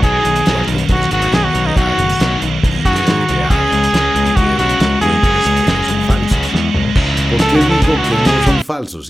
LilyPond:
<<
  \new Staff \with { instrumentName = "Trumpet" } { \time 4/4 \key b \major \tempo 4 = 139 gis'4. r8 fis'8 fis'8 gis'16 fis'8 dis'16 | fis'4. r4 fis'4. | gis'2 fis'8 fis'4 gis'8~ | gis'2. r4 |
r4 \tuplet 3/2 { a'8 fis'8 a'8 a'8 fis'8 a'8 } gis'4 | }
  \new Staff \with { instrumentName = "Distorted electric guitar" } { \clef bass \time 4/4 \key b \major b,8 fis8 ais8 fis8 ais8 fis'8 dis'8 ais8 | b,8 fis8 ais8 fis8 ais8 fis'8 dis'8 ais8 | cis8 e8 gis8 e8 gis8 e'8 cis'8 gis8 | fis8 fis8 gis8 fis8 gis8 fis'8 cis'8 gis8 |
<cis e gis cis' e'>4 <cis e gis cis' e'>8 <gis cis' e'>8 <e gis cis' e'>4 <e gis cis' e'>8 <gis cis' e'>8 | }
  \new Staff \with { instrumentName = "Overdriven electric guitar" } { \clef bass \time 4/4 \key b \major <b, dis fis>8 <b, dis>8 <b, dis fis>8 <b, dis>8 <b, dis>8 <b, dis fis>8 <b, dis>8 <b, dis>8 | <b, dis fis>8 <b, dis>8 <b, dis fis>8 <b, dis>8 <b, dis>8 <b, dis fis>8 <b, dis>8 <b, dis>8 | <cis gis cis'>8 <cis gis>8 <cis gis cis'>8 <cis gis>8 <cis gis>8 <cis gis cis'>8 <cis gis>8 <cis gis>8 | <fis gis cis'>8 <fis gis>8 <fis gis cis'>8 <fis gis>8 <fis gis>8 <fis gis cis'>8 <fis gis>8 <fis gis>8 |
<cis e gis cis'>4 <cis e gis cis'>4. <e gis cis'>8 <cis e gis cis'>8 <e gis cis'>8 | }
  \new Staff \with { instrumentName = "Picked electric bass" } { \clef bass \time 4/4 \key b \major b,,8 b,,8 b,,8 b,,8 b,,8 gis,,8 b,,8 b,,8 | b,,8 fis,,8 b,,8 b,,8 b,,8 fis,8 gis,8 c,8 | cis,8 cis,8 cis,8 cis,8 cis,8 b,,8 cis,8 e,8 | fis,,8 cis,8 fis,,8 fis,,8 fis,,8 cis,8 e,8 c,8 |
cis,8 cis,8 cis,8 cis,8 cis,8 cis,8 cis,8 cis,8 | }
  \new DrumStaff \with { instrumentName = "Drums" } \drummode { \time 4/4 <hh bd>8 hh16 hh16 <hh sn>8 hh16 hh16 <hh bd>8 hh16 hh16 <hh sn>8 hh8 | <hh bd>8 hh16 hh16 <hh sn>8 hh8 <hh bd>8 <hh bd>16 hh16 <hh sn>8 hh8 | <hh bd>8 hh16 hh16 <hh sn>8 hh16 hh16 <hh bd>8 hh16 hh16 <hh sn>8 hh8 | <hh bd>8 hh16 hh16 <hh sn>8 hh8 <hh bd>8 <hh bd>16 hh16 sn8 toml16 tomfh16 |
<cymc bd>8 hh8 <hh sn>8 hh8 <hh bd>8 hh16 sn16 <hh sn>8 <hh bd>8 | }
>>